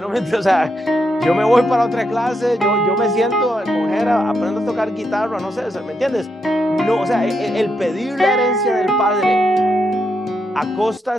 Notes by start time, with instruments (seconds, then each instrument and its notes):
Already playing: steel-string acoustic guitar G#2 F#3 C4, clean electric guitar F#4
0.16 steel-string acoustic guitar D#4
0.51 steel-string acoustic guitar C4
0.86 steel-string acoustic guitar F#3, clean electric guitar D#4
1.22 steel-string acoustic guitar C#3, clean electric guitar F4
1.56 steel-string acoustic guitar C4
1.91 steel-string acoustic guitar G#3
2.26 steel-string acoustic guitar C4
2.61 steel-string acoustic guitar G#3, clean electric guitar G#4
2.97 steel-string acoustic guitar F4
3.30 steel-string acoustic guitar C4, clean electric guitar G#4
3.65 steel-string acoustic guitar G#3, clean electric guitar D#4
4.00 steel-string acoustic guitar G#2
4.35 steel-string acoustic guitar C4
4.69 steel-string acoustic guitar F#3
5.04 steel-string acoustic guitar C4
5.39 steel-string acoustic guitar F#3
5.74 steel-string acoustic guitar D#4
6.08 steel-string acoustic guitar C4
6.43 steel-string acoustic guitar F#3, clean electric guitar D#4
6.78 steel-string acoustic guitar C#3, clean electric guitar F4
7.13 steel-string acoustic guitar A#3
7.30 steel-string acoustic guitar C4
7.47 steel-string acoustic guitar G#3
7.83 steel-string acoustic guitar C4
8.17 steel-string acoustic guitar G#3, clean electric guitar G#4
8.73 clean electric guitar F#4
8.88 steel-string acoustic guitar C4, clean electric guitar G#4
9.22 steel-string acoustic guitar G#3, clean electric guitar F#4
9.57 steel-string acoustic guitar G#2
9.92 steel-string acoustic guitar C4
10.27 steel-string acoustic guitar F#3
10.62 steel-string acoustic guitar C4